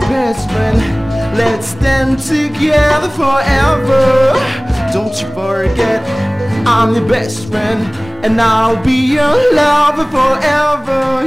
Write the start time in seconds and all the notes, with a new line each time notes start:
Already playing: G#3 A3 C#4 B4
0.00 G#5, cross-stick, closed hi-hat, maracas
0.24 closed hi-hat
0.37 G#1 F#5, closed hi-hat, maracas
0.61 closed hi-hat
0.70 A1 A2 G#3 D#5, kick
0.74 C#4 E5, closed hi-hat
0.79 E4
1.10 closed hi-hat
1.34 cross-stick, closed hi-hat
1.46 cross-stick, closed hi-hat
1.81 B1, kick, closed hi-hat
2.05 closed hi-hat
2.17 closed hi-hat
2.54 closed hi-hat
2.77 A1, kick, closed hi-hat
2.90 cross-stick, closed hi-hat
3.27 C#5, closed hi-hat
3.48 A4, kick, closed hi-hat
3.59 A2 G#3, kick
3.63 C#4 B4, closed hi-hat
3.68 B4
3.99 C#5, closed hi-hat
4.22 D#5, closed hi-hat
4.34 F#5, cross-stick, closed hi-hat
4.70 E5, kick, closed hi-hat
4.94 closed hi-hat
5.06 D#5, closed hi-hat
5.43 C#5, closed hi-hat
5.66 B4, kick, closed hi-hat
5.79 A4, cross-stick, closed hi-hat
6.02 C#5
6.15 closed hi-hat
6.39 B4, closed hi-hat
6.47 A2 A3
6.51 C#4 A4
6.57 E4